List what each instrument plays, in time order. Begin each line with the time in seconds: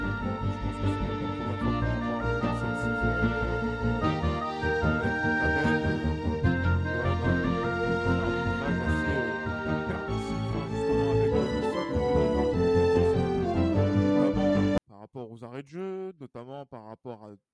Already playing: french horn section A#3 D4, violin section D4 A#5, oboe A#4
0.01 double bass section G1, cello section G2, viola section D4
0.22 double bass section G1, cello section G2, viola section A3, violin section C4, oboe A4
0.41 double bass section G1, cello section G2, viola section A#3, violin section D4, oboe A4
0.62 double bass section G1, cello section G2, viola section A3
0.81 double bass section G1, cello section G2, viola section D4
1.01 double bass section G1, cello section G2, viola section A3
1.21 double bass section G1, cello section G2, viola section A#3
1.41 double bass section G1, cello section G2, viola section A3
1.61 double bass section A#1, cello section A#2, french horn section A#3, viola section A#3 D4, violin section F4 A#5, oboe D5
1.81 double bass section A#1, cello section A#2, viola section F3, violin section D#4, oboe C5
2.01 violin section F4, oboe D5
2.20 double bass section A#1, cello section A#2, viola section F3, violin section A#4, oboe F5
2.41 double bass section A#1, cello section A#2, viola section D4, violin section G4, oboe D#5
2.60 double bass section A#1, cello section A#2, viola section F3, violin section A4, oboe F5
2.82 double bass section A#1, cello section A#2, viola section A#3
3.02 double bass section A#1, cello section A#2, viola section F3
3.21 double bass section A#1, cello section A#2, viola section D4
3.41 double bass section A#1, cello section A#2, viola section F3
3.61 double bass section A#1, cello section A#2, viola section A#3
3.82 double bass section A#1, cello section A#2, viola section F3
4.01 double bass section D#2, cello section D#2, french horn section D#4, viola section D#4, violin section G4, oboe D#5
4.22 cello section D#2, double bass section D#2, viola section G3, violin section F4, oboe D5
4.41 violin section G4, oboe D#5
4.61 double bass section D#2, cello section D#2, viola section G3, violin section A#4, oboe G5
4.82 double bass section D#2, cello section D#2, viola section D#4, violin section A4, oboe F5
5.01 cello section D#2, double bass section D#2, viola section G3, violin section A#4, oboe G5
5.23 cello section D#2, double bass section D#2, viola section A#3
5.43 cello section D#2, double bass section D#2, viola section G3
5.63 cello section D#2, double bass section D#2, viola section D#4
5.83 cello section D#2, double bass section D#2, viola section G3
6.04 cello section D#2, double bass section D#2, viola section A#3
6.24 double bass section D#2, cello section D#2, viola section G3
6.44 double bass section F1, timpani F2, cello section F2, french horn section A#3 F4, viola section C4 A#4, violin section F4 A#5, oboe C5
6.63 double bass section F1, cello section F2, viola section F3, violin section D4, oboe A#4
6.83 violin section D#4, oboe C5
7.03 double bass section F1, cello section F2, viola section F3, violin section F4, oboe D5
7.24 double bass section F1, cello section F2, viola section C4, violin section D#4, oboe C5
7.44 double bass section F1, cello section F2, viola section F3, violin section F4, oboe D5
7.64 double bass section F1, cello section F2, viola section A#3, violin section A#4, oboe F5
7.85 double bass section F1, cello section F2, viola section F3
8.05 double bass section F1, cello section F2, viola section C4
8.24 double bass section F1, cello section F2, viola section F3, violin section F4, oboe A#4
8.45 double bass section F1, cello section F2, viola section A#3
8.64 double bass section F1, cello section F2, viola section F3, violin section D#4, oboe C5
8.85 cello section D#2, double bass section D#2, violin section D#4, viola section D#4 G4, french horn section G4, oboe C5
9.06 cello section D#2, double bass section D#2, viola section G3
9.46 cello section D#2, double bass section D#2, viola section G3, violin section D#4, oboe A#4
9.66 double bass section D#2, cello section D#2, viola section D#4
9.87 double bass section D#2, cello section D#2, viola section G3
10.07 double bass section A1, cello section A2, french horn section C#4, violin section C#4 C#6, viola section C#4, oboe A4
10.29 double bass section A1, cello section A2, viola section A3
10.49 double bass section A1, cello section A2, viola section E4
10.70 double bass section A1, cello section A2, viola section A3, clarinet C#4, french horn section C#4 A4, violin section A5
10.90 double bass section A1, cello section A2, french horn section B3, viola section C#4
11.11 double bass section A1, cello section A2, viola section A3, french horn section C#4
11.32 cello section D2, double bass section D2, viola section D3 F#3, clarinet D4, french horn section B4, flute section D5, violin section B5
11.53 double bass section D2, cello section D2, viola section F#3 D4
11.62 clarinet C4, french horn section A4, violin section A5
11.72 trombone section F#3 D4, clarinet E4, french horn section C5, violin section C6
11.91 double bass section D2, cello section D2, viola section F#3 D4, clarinet D4, french horn section B4, flute section F#5, violin section B5
12.14 double bass section D2, cello section D2, viola section D3 F#3, flute section E5
12.34 double bass section D2, cello section D2, viola section F#3 D4, trombone section F#3 D4, flute section F#5
12.53 double bass section F1, cello section F2, viola section C3 A3, clarinet C4, french horn section A4, flute section D5, violin section A5
12.74 double bass section F1, cello section F2, viola section F3 C4
12.94 double bass section F1, cello section F2, viola section C3 F3, trombone section F3 C4
13.14 double bass section F1, cello section F2, viola section F3 C4, clarinet B3, french horn section G4, flute section C5, violin section G5
13.34 double bass section F1, cello section F2, viola section C3 A3
13.44 clarinet A3, french horn section F4, violin section F5
13.54 double bass section F1, cello section F2, trombone section F3 C4, viola section F3 C4, clarinet G3, french horn section E4, violin section E5
13.74 double bass section G1, cello section G2, viola section D3, clarinet G3, french horn section D4, flute section B4, violin section D5
13.95 double bass section G1, cello section G2, viola section D3 B3
14.15 trombone section D3 B3
14.34 double bass section G1, cello section G2, viola section D3 B3, clarinet G3, french horn section D4, flute section D5, violin section D5
14.55 double bass section G1, cello section G2, viola section D3
14.75 trombone section B3